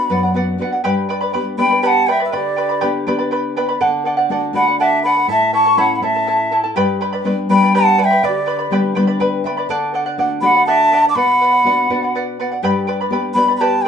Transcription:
Already playing: B3 D4 F#4 F#5 B5
0.10 F#2 B4 D5 F#5
0.23 D5 F#5
0.34 B3 D4 F#4 B4 D5 F#5
0.58 B3 D4 F#4 B4 D5 F#5
0.72 D5 F#5
0.84 G2 G4 B4 D5 G5 B5
1.09 B4 D5 G5 B5
1.21 B4 D5 B5
1.33 B3 D4 G4 B4 D5 G5 B5
1.58 B3 D4 G4 B4 D5 G5 B5
1.71 B4 D5 B5
1.83 G4 B4 D5 F#5 G5 A5 B5
2.07 B4 D5 E5 G5 B5
2.20 B4 D5 B5
2.25 B4 E5
2.32 D3 G4 B4 D5 G5 B5
2.56 B4 D5 G5 B5
2.69 B4 D5 B5
2.81 B3 D4 G4 B4 D5 G5 B5
3.07 B3 D4 G4 B4 D5 G5 B5
3.19 B4 D5 B5
3.31 B4 D5 G5 B5
3.56 B4 D5 G5 B5
3.69 B4 D5 B5
3.81 D3 A4 D5 F#5
4.05 A4 D5 F#5
4.17 D5 F#5
4.29 A3 D4 F#4 A4 D5 F#5
4.53 A3 D4 F#4 A4 D5 F#5 B5
4.68 D5 F#5
4.79 A4 D5 E5 F#5 A5
5.03 A4 D5 F#5 B5
5.16 D5 F#5
5.27 A2 E4 A4 E5 A5
5.53 E4 A4 E5 A5 C#6
5.66 E4 A4 A5
5.77 A3 C#4 E4 A4 C#5 E5 F#5 A5 B5
5.96 F#5 B5
6.01 A3 C#4 E4 A4 E5 A5
6.15 E4 A4 A5
6.27 E4 A4 E5 A5
6.51 E4 A4 E5 A5
6.64 E4 A4 A5
6.76 G2 G4 B4 D5 G5 B5
7.01 B4 D5 G5 B5
7.13 B4 D5 B5
7.24 G3 B3 D4 B4 D5 G5 B5
7.49 G3 B3 D4 B4 D5 G5 B5
7.63 B4 D5 B5
7.74 G4 B4 D5 F#5 G5 A5 B5
7.98 B4 D5 G5 A5 B5
8.03 E5 G5
8.11 B4 D5 B5
8.23 D3 B4 D5 G5 B5
8.27 G4
8.46 B4 D5 G5 B5
8.59 B4 D5 B5
8.71 G3 B3 D4 G4 B4 D5 G5 B5
8.95 G3 B3 D4 B4 D5 G5 B5
9.07 B4 D5 B5
9.20 B4 D5 G5 B5
9.44 B4 D5 E5 G5 B5
9.57 B4 D5 B5
9.69 D3 A4 D5 F#5
9.94 A4 D5 F#5
10.06 D5 F#5
10.18 A3 D4 F#4 A4 D5 F#5
10.41 A3 D4 F#4 A4 D5 F#5 B5
10.55 D5 F#5
10.66 A4 D5 E5 F#5 A5
10.92 A4 D5 F#5
11.04 D5 F#5 A5
11.09 D6
11.15 B2 B4 D5 F#5 B5
11.40 B4 D5 F#5
11.52 D5 F#5
11.64 B3 D4 F#4 B4 D5 F#5
11.89 B3 D4 F#4 B4 D5 F#5
12.02 D5 F#5
12.15 B4 D5 F#5
12.40 B4 D5 F#5
12.52 D5 F#5
12.63 G2 G4 B4 D5 G5 B5
12.87 B4 D5 G5 B5
13.01 B4 D5 B5
13.10 B3 D4 G4 B4 D5 G5 B5
13.34 B3 D4 G4 B4 D5 G5 B5
13.48 B4 D5 B5
13.56 B5
13.61 G4 B4 D5 G5 A5 B5
13.82 G5

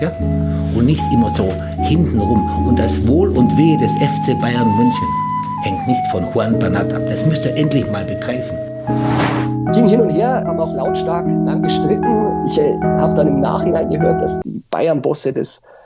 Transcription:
Already playing: E2 D#3 G#3 C#4 F#4 E5
0.19 E2 D#3 G#3 C#4 G#4
0.98 G#5
1.38 E5
1.78 E2 G#3 C#4 D#4 F#4 F#5
1.86 G#4
2.17 G#5
2.56 E2 G#3 C#4 D4 F4
2.65 F#4
3.35 A2 D#3 G#3 B3 C#4 G#5
4.54 A5
4.94 B5
5.58 G#5
5.73 F#5
6.13 E5
6.50 B2 A3 C#4 D#4 G#4 A4 D#5
8.87 B2 A3 C#4 D#4 G#4 G#5
9.67 E3 G#3 F#4 D#5 F#5
10.45 E4 E5
10.85 F#4 F#5
11.25 E3 G#3 D#4
11.63 F#4 F#5
12.03 G#4 G#5
12.82 E3 G#3 F#4 D#5 F#5
13.60 E4 E5
14.00 F#4 F#5

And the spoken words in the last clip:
Ja? Und nicht immer so hintenrum. Und das Wohl und Wehe des FC Bayern München hängt nicht von Juan Bernat ab. Das müsst ihr endlich mal begreifen ging hin und her, haben auch lautstark dann gestritten. Ich äh, habe dann im Nachhinein gehört, dass die Bayern-Bosse das